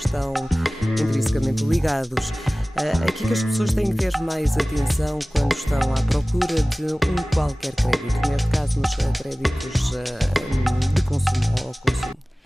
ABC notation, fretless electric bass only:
X:1
M:4/4
L:1/16
Q:1/4=99
K:Amix
V:1 name="Fretless electric bass" clef=bass
A,,, z2 E,, z A,,6 F,,, z2 A,,, z | A,,, z2 E,, z A,,4- A,, z3 A,,,2 A,,, | D,, z2 A,,, z A,,,4- A,,, z A,,, z2 D,, z | D,, z2 A,,, z A,,,4- A,,, z A,,, z2 D,, z |
B,,, z2 F,,, z F,,,6 A,,, z2 B,,, z |]